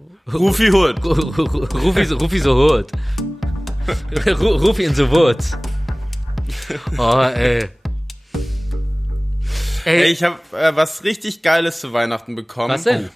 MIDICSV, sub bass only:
0, 0, Header, 1, 2, 480
1, 0, Start_track
1, 0, Key_signature, -2, "minor"
1, 0, Tempo, 491803
1, 465, Time_signature, 4, 2, 24, 8
1, 12683, End_track
2, 0, Start_track
2, 0, Title_t, "Sub bass"
2, 0, Program_c, 0, 38
2, 704, Note_on_c, 0, 31, 93
2, 810, Note_off_c, 0, 31, 0
2, 1073, Note_on_c, 0, 31, 80
2, 1165, Note_off_c, 0, 31, 0
2, 1424, Note_on_c, 0, 38, 95
2, 1530, Note_off_c, 0, 38, 0
2, 1664, Note_on_c, 0, 31, 92
2, 1866, Note_off_c, 0, 31, 0
2, 1904, Note_on_c, 0, 31, 98
2, 2237, Note_off_c, 0, 31, 0
2, 2272, Note_on_c, 0, 31, 76
2, 2593, Note_off_c, 0, 31, 0
2, 2623, Note_on_c, 0, 31, 93
2, 2730, Note_off_c, 0, 31, 0
2, 2992, Note_on_c, 0, 31, 80
2, 3085, Note_off_c, 0, 31, 0
2, 3344, Note_on_c, 0, 38, 93
2, 3450, Note_off_c, 0, 38, 0
2, 3584, Note_on_c, 0, 31, 89
2, 3785, Note_off_c, 0, 31, 0
2, 3824, Note_on_c, 0, 31, 96
2, 4157, Note_off_c, 0, 31, 0
2, 4193, Note_on_c, 0, 31, 78
2, 4514, Note_off_c, 0, 31, 0
2, 4544, Note_on_c, 0, 31, 92
2, 4650, Note_off_c, 0, 31, 0
2, 4912, Note_on_c, 0, 31, 78
2, 5005, Note_off_c, 0, 31, 0
2, 5264, Note_on_c, 0, 38, 91
2, 5370, Note_off_c, 0, 38, 0
2, 5504, Note_on_c, 0, 31, 89
2, 5706, Note_off_c, 0, 31, 0
2, 5744, Note_on_c, 0, 31, 101
2, 6077, Note_off_c, 0, 31, 0
2, 6112, Note_on_c, 0, 31, 77
2, 6205, Note_off_c, 0, 31, 0
2, 8144, Note_on_c, 0, 31, 94
2, 9545, Note_off_c, 0, 31, 0
2, 12683, End_track
0, 0, End_of_file